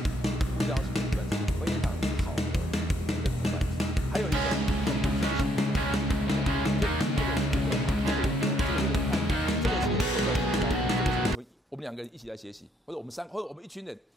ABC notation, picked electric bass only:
X:1
M:4/4
L:1/8
Q:1/4=169
K:C#dor
V:1 name="Picked electric bass" clef=bass
B,,, B,,, B,,, B,,, B,,, B,,, B,,, G,, | E,,, E,,, E,,, C,, E,,, E,,, E,, E,, | E,,, E,,, E,,, E,,, E,,, E,,, ^B,,, C,, | C,, C,, C,, B,,, C,, C,, C, C, |
C,, C,, C,, C,, C,, C,, D,, C, | C,, C,, C,, B,,, C,, C,, C, C, | C,, C,, C,, E,, D,, D,, B,,, G,, | B,,, B,,, B,,,2 B,,, B,,, B,,, G,,, |]